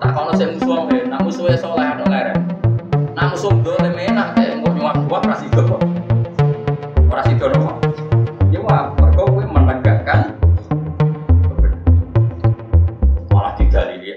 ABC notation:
X:1
M:4/4
L:1/8
Q:1/4=104
K:Fmix
V:1 name="Analog synth bass" clef=bass
C, G, C C G, C, C G, | F, B,, D, D, B,, F, B, B, | F, D, A, B,, F, B,, D, D, | E,, B,, E, E, B,, G,, D, E,, |
C, F,, A,, A,, F,, E, E, F,, | [K:Bbm] B,,, F,, B,, B,, F,, D,, A,, B,,, |]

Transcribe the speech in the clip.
tak kono sing musuh nak musuhnya soleh atau leren. Nah musuh dole menak kayak kok nyuap nyuap rasido. Orang sido nopo? Nyuap. Mereka kue menegakkan kebenaran. Malah didalili